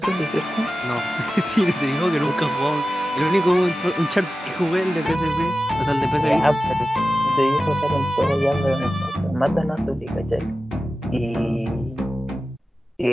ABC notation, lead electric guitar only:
X:1
M:4/4
L:1/8
Q:1/4=95
K:Ddor
V:1 name="Lead electric guitar"
d2 f f e d2 B- | B2 B d2 z3 | B2 A2 A2 c2 | B2 d3 z3 |
z8 |]